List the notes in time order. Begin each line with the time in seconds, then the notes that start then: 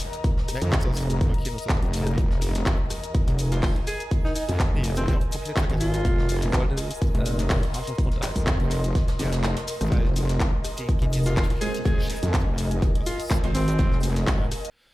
Already playing: A#4 D#5 A#5
0.00 closed hi-hat, open hi-hat, shaker
0.13 closed hi-hat, shaker
0.24 kick, closed hi-hat, shaker
0.37 snare
0.48 cross-stick, closed hi-hat, open hi-hat, shaker
0.62 F2, closed hi-hat, shaker
0.72 kick, snare, clap, closed hi-hat, shaker
0.86 F1
0.97 closed hi-hat, open hi-hat, shaker
1.10 closed hi-hat, shaker
1.21 F2, kick, closed hi-hat, shaker
1.34 closed hi-hat
1.45 closed hi-hat, open hi-hat, shaker
1.58 closed hi-hat, shaker
1.69 kick, snare, clap, closed hi-hat, shaker
1.83 F1, closed hi-hat
1.93 closed hi-hat, open hi-hat, shaker
2.07 cross-stick, closed hi-hat, shaker
2.18 F1, kick, closed hi-hat, shaker
2.31 snare
2.42 closed hi-hat, open hi-hat, shaker
2.48 G#5
2.55 snare, closed hi-hat, shaker
2.65 G#1, kick, snare, clap, closed hi-hat, shaker
2.90 cross-stick, closed hi-hat, open hi-hat, shaker
3.04 closed hi-hat, shaker
3.14 kick, closed hi-hat, shaker
3.27 F1, closed hi-hat
3.39 closed hi-hat, open hi-hat, shaker
3.51 F4, snare, closed hi-hat, shaker
3.63 F1 F4, kick, snare, clap, open hi-hat, shaker
3.76 closed hi-hat
3.87 G#4, closed hi-hat, open hi-hat, shaker
4.00 closed hi-hat, shaker
4.11 kick, closed hi-hat, shaker
4.25 D#4, snare
4.35 D#4, closed hi-hat, open hi-hat, shaker
4.48 F2, closed hi-hat, shaker
4.60 kick, snare, clap, closed hi-hat, shaker
4.73 F1
4.84 closed hi-hat, open hi-hat, shaker
4.97 C4, closed hi-hat, shaker
5.08 F1 C4, kick, closed hi-hat, shaker
5.21 closed hi-hat
5.32 closed hi-hat, open hi-hat, shaker
5.45 closed hi-hat, shaker
5.56 kick, snare, clap, closed hi-hat, shaker
5.70 G#1, closed hi-hat
5.79 F4, closed hi-hat, open hi-hat, shaker
5.94 closed hi-hat, shaker
6.05 F1, kick, closed hi-hat, shaker
6.18 snare
6.28 closed hi-hat, open hi-hat, shaker
6.35 C6
6.42 snare, closed hi-hat, shaker
6.53 G#1, kick, snare, clap, closed hi-hat, shaker
6.77 cross-stick, closed hi-hat, open hi-hat, shaker
6.91 closed hi-hat, shaker
7.01 kick, closed hi-hat, shaker
7.14 F1, closed hi-hat
7.26 closed hi-hat, open hi-hat, shaker
7.39 snare, closed hi-hat, shaker
7.50 F1, kick, snare, clap, open hi-hat, shaker
7.63 closed hi-hat
7.74 closed hi-hat, open hi-hat, shaker
7.87 closed hi-hat, shaker
7.98 kick, closed hi-hat, shaker
8.11 snare, closed hi-hat
8.23 cross-stick, clap, closed hi-hat, open hi-hat, shaker
8.35 F2, kick, closed hi-hat, shaker
8.46 kick, snare, clap, closed hi-hat, shaker
8.60 F1, closed hi-hat
8.70 closed hi-hat, open hi-hat, shaker
8.84 closed hi-hat, shaker
8.95 kick, snare, closed hi-hat, shaker
9.08 snare, closed hi-hat
9.19 F1, snare, closed hi-hat, open hi-hat, shaker
9.32 snare, closed hi-hat, shaker
9.43 snare, clap, closed hi-hat, shaker
9.56 snare, closed hi-hat
9.68 closed hi-hat, open hi-hat, shaker
9.81 G#1, cross-stick, closed hi-hat, shaker
9.92 F1 G#3 C4 F4 C5, kick, closed hi-hat, shaker
10.05 snare
10.16 closed hi-hat, open hi-hat, shaker
10.22 G#5
10.29 snare, closed hi-hat, shaker
10.40 G#1, kick, snare, clap, closed hi-hat, shaker
10.64 cross-stick, closed hi-hat, open hi-hat, shaker
10.78 closed hi-hat, shaker
10.88 kick, closed hi-hat, shaker
11.01 F1, closed hi-hat
11.13 closed hi-hat, open hi-hat, shaker
11.26 F4, snare, closed hi-hat, shaker
11.37 F1 F4, kick, snare, clap, open hi-hat, shaker
11.50 closed hi-hat
11.61 G#3 C4 F4 G#4 C5, closed hi-hat, open hi-hat, shaker
11.74 closed hi-hat, shaker
11.85 G#3 C4 F4 G#4 C5, kick, closed hi-hat, shaker
11.98 snare
12.10 closed hi-hat, open hi-hat, shaker
12.23 F2, closed hi-hat, shaker
12.33 kick, snare, clap, closed hi-hat, shaker
12.47 F1
12.58 closed hi-hat, open hi-hat, shaker
12.71 closed hi-hat, shaker
12.82 F1, kick, closed hi-hat, shaker
12.95 closed hi-hat
13.06 F4, closed hi-hat, open hi-hat, shaker
13.20 closed hi-hat, shaker
13.30 G#3 C4 F4 C5, kick, snare, clap, closed hi-hat, shaker
13.44 G#1 G#3 C4 F4 C5, closed hi-hat
13.55 C4, closed hi-hat, open hi-hat, shaker
13.68 closed hi-hat, shaker
13.78 F1 G#3 C4 F4 C5, kick, closed hi-hat, shaker
13.92 snare
14.02 closed hi-hat, open hi-hat, shaker
14.09 F5
14.16 snare, closed hi-hat, shaker
14.27 G#1, kick, snare, clap, closed hi-hat, shaker
14.52 cross-stick, closed hi-hat, open hi-hat, shaker
14.65 closed hi-hat, shaker